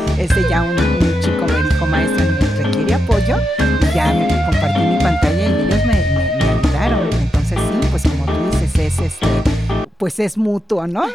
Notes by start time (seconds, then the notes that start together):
Already playing: F3 A3 D#4 G4
0.07 D2, snare, ride
0.30 A#1 C5, kick, snare, ride
0.54 muted clean electric guitar stroke
0.77 D2 A#2 G#3 C4 D4 B4, snare, ride
1.01 F2, muted clean electric guitar stroke, kick, snare, ride
1.24 A#2 G#3 C4 D4
1.48 D#2 C5, snare, ride
1.71 D2, muted clean electric guitar stroke, kick, snare, ride
1.94 A#2 G#3 C4 D4
2.18 F2, snare, ride
2.29 muted clean electric guitar stroke
2.41 G#2, kick, snare, ride
2.64 A#2 G#3 C4 D4
2.88 F2, snare, ride
3.11 A#1 D5, kick, snare, ride
3.35 muted clean electric guitar stroke
3.59 D2 A#2 G#3 C4 D4 C5, snare, ride
3.81 D2 F5, muted clean electric guitar stroke, kick, snare, ride
4.05 A#2 G#3 C4 D4
4.29 D#2, snare, ride
4.52 G2 F5, muted clean electric guitar stroke, kick, snare, ride
4.75 A#2 G#3 C4 D4
5.00 D2, snare, ride
5.11 muted clean electric guitar stroke
5.23 F2 D5, kick, snare, ride
5.46 A#2 G#3 C4 D4
5.70 G1 D#5, snare, ride
5.93 F1, kick, snare, ride
6.16 muted clean electric guitar stroke
6.40 A1 F3 A3 D#4 G4, snare, ride
6.63 C2, muted clean electric guitar stroke, kick, snare, ride
6.86 F3 A3 D#4 G4
7.12 A#1, snare, ride
7.34 A1, muted clean electric guitar stroke, kick, snare, ride
7.56 F3 A3 D#4 G4
7.82 C2, snare, ride
7.92 muted clean electric guitar stroke
8.05 D#2, kick, snare, ride
8.28 F3 A3 D#4 G4
8.53 C2, snare, ride
8.75 F1, kick, snare, ride
8.98 muted clean electric guitar stroke
9.22 A1 F3 A3 D#4 G4, snare, ride
9.45 A1, muted clean electric guitar stroke, kick, snare, ride
9.70 F3 A3 D#4 G4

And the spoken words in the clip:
Este, ya un, chico me dijo, maestra, ¿requiere apoyo? Y ya me compartí mi pantalla y ellos me, me, me, ayudaron. Entonces, sí, pues como tú dices, es este, pues es mutuo, ¿no?